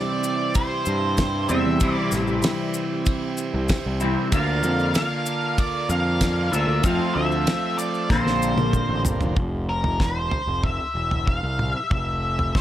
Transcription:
Already playing: clean electric guitar C3 E3 G3 C4 E4, transistor combo organ E4 G4 C5, lead electric guitar D5
0.24 maracas
0.54 lead electric guitar C5, kick, ride bell, maracas
0.86 picked electric bass G2, maracas
1.17 kick, snare, ride bell, maracas
1.49 picked electric bass E2, clean electric guitar C3 E3 G3 C4 E4, lead electric guitar E5, maracas
1.66 picked electric bass E2
1.80 clean electric guitar C3 E3 G3 C4 E4, picked electric bass C3, kick, ride bell, maracas
1.94 lead electric guitar D5
2.11 picked electric bass A1, snare, maracas
2.27 maracas
2.42 snare, ride bell, maracas
2.74 maracas
3.06 kick, ride bell, maracas
3.37 maracas
3.54 picked electric bass C2
3.68 kick, snare, ride bell, maracas
3.86 picked electric bass C2
4.00 clean electric guitar C3 E3 G3 C4 E4, maracas
4.32 picked electric bass D2, clean electric guitar D3 A#3 D4 F4, transistor combo organ F4 A#4 D5, lead electric guitar F5, kick, ride bell, maracas
4.63 picked electric bass F2, maracas
4.79 maracas
4.94 lead electric guitar F5, snare, ride bell, maracas
5.26 maracas
5.58 lead electric guitar D5, kick, ride bell, maracas
5.90 picked electric bass F2, lead electric guitar F5, maracas
6.21 kick, snare, ride bell, maracas
6.52 picked electric bass D2, clean electric guitar D3 A#3 D4 F4, lead electric guitar E5, maracas
6.68 picked electric bass D2
6.84 picked electric bass F2, clean electric guitar F3 A3 C4 F4, transistor combo organ F4 A4 C5, lead electric guitar F5, kick, ride bell, maracas
7.15 picked electric bass D2, lead electric guitar E5
7.32 maracas
7.47 snare, ride bell, maracas
7.78 lead electric guitar D5, maracas
7.94 maracas
8.10 picked electric bass A#1, clean electric guitar A#2 D3 A#3 C4 F4, transistor combo organ D4 A#4 C5, lead electric guitar C5, kick, snare, maracas
8.27 snare
8.42 maracas
8.57 picked electric bass A#1, high tom, maracas
8.73 kick, mid tom, maracas
8.89 picked electric bass A1
9.05 picked electric bass G1, floor tom, maracas
9.20 picked electric bass F1, floor tom, maracas
9.36 picked electric bass F1, kick, floor tom
9.69 lead electric guitar A#4
9.84 floor tom
10.00 picked electric bass E1, lead electric guitar C5, kick, snare
10.31 floor tom
10.47 picked electric bass F1
10.64 lead electric guitar E5, kick, floor tom
10.95 picked electric bass E1
11.11 floor tom
11.27 lead electric guitar F5, kick
11.43 picked electric bass C2
11.59 mid tom
11.74 lead electric guitar E5
11.91 picked electric bass F1, lead electric guitar E5, kick, floor tom
12.39 floor tom
12.55 picked electric bass E1, lead electric guitar D5, kick, snare

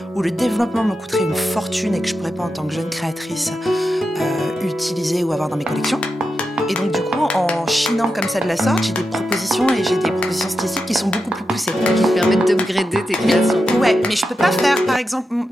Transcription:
Already playing: nylon-string guitar F#2
0.38 nylon-string guitar E4
0.57 nylon-string guitar F#4
0.76 nylon-string guitar G#4
1.13 nylon-string guitar A4
1.29 nylon-string guitar F#2 F#4
1.50 nylon-string guitar G#4
1.68 nylon-string guitar F#4
1.85 nylon-string guitar A3 E4
2.40 nylon-string guitar C#3
2.57 nylon-string guitar D3
2.74 nylon-string guitar E3
3.31 nylon-string guitar D4
3.46 nylon-string guitar E4
3.66 nylon-string guitar F#4
4.01 nylon-string guitar G#4
4.20 nylon-string guitar E3 E4
4.38 nylon-string guitar F#4
4.56 nylon-string guitar E4
5.30 nylon-string guitar F#3
5.49 nylon-string guitar E3
5.68 nylon-string guitar D3 A3 E4 F#4
5.84 clap
6.03 clap
6.21 nylon-string guitar F#4, clap
6.39 nylon-string guitar G#4, clap
6.59 nylon-string guitar A4
6.76 clap
6.95 nylon-string guitar B4, clap
7.13 nylon-string guitar D3
7.30 clap
7.49 clap
7.68 nylon-string guitar A4, clap
7.86 nylon-string guitar B4, clap
8.06 nylon-string guitar C#5
8.22 nylon-string guitar C#5, clap
8.42 nylon-string guitar D5
8.59 nylon-string guitar A2 C#4 E4
8.78 clap
8.96 nylon-string guitar E4, clap
9.14 nylon-string guitar E4, clap
9.32 clap
9.51 nylon-string guitar F#4
9.61 nylon-string guitar G#4
9.69 clap
9.78 nylon-string guitar G#4
9.88 nylon-string guitar F#4
10.05 nylon-string guitar F#2 C#4 E4
10.23 clap
10.41 nylon-string guitar E4, clap
10.60 nylon-string guitar C#4 E4
10.77 clap
10.96 clap
11.13 clap
11.50 muted nylon-string guitar stroke
11.68 nylon-string guitar C#3, clap
11.72 nylon-string guitar E3 A3 C#4 F#4
11.76 nylon-string guitar C#3 E3 A3 C#4 F#4
11.81 nylon-string guitar C#3 E3 A3 C#4 F#4
11.86 nylon-string guitar F#2 C#3 E3 A3 C#4 F#4, clap
12.04 nylon-string guitar E3 A3 C#4 F#4
12.22 nylon-string guitar F#2 C#3 E3 A3 C#4 F#4, clap
12.40 nylon-string guitar E3 A3 C#4 F#4
12.57 muted nylon-string guitar stroke, clap
12.78 clap
12.93 muted nylon-string guitar stroke
13.14 nylon-string guitar C#3 E3 A3 C#4, clap
13.19 nylon-string guitar C#3 E3 A3 F#4
13.23 nylon-string guitar C#3 E3 A3 C#4 F#4
13.27 nylon-string guitar F#2 C#3 C#4 F#4
13.31 nylon-string guitar E3 A3 C#4 F#4, clap
13.48 nylon-string guitar E3 A3 C#4 F#4, clap
13.66 nylon-string guitar F#2 C#3 E3 A3 C#4 F#4, clap
13.85 nylon-string guitar E3 A3 C#4 F#4, clap
14.02 muted nylon-string guitar stroke, clap
14.39 nylon-string guitar E3 F#3 B3 F#4 G#4
14.58 nylon-string guitar B3 F#4 G#4, clap
14.76 nylon-string guitar B3 F#4 G#4, clap
14.86 nylon-string guitar F#3 B3 F#4 G#4
14.90 nylon-string guitar F#3 B3 F#4 G#4

